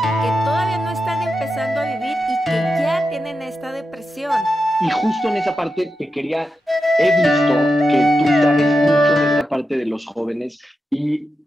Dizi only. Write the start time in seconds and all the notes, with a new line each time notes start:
0.04 A5
0.11 B5
0.19 A5
0.94 A5
1.25 E5
1.33 F#5
1.42 E5
1.50 F#5
1.58 E5
1.83 F#5
2.00 F#5
2.47 E5
2.63 F#5
2.77 E5
4.30 A5
4.44 A5
4.88 F#5
5.04 A5
5.19 F#5
6.67 E5
6.81 E5
7.24 D5
7.38 E5
7.53 D5
7.81 F#5
8.25 D5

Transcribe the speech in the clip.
que todavía no están empezando a vivir y que ya tienen esta depresión. Y justo en esa parte te quería he visto que tú sabes mucho en esta parte de los jóvenes y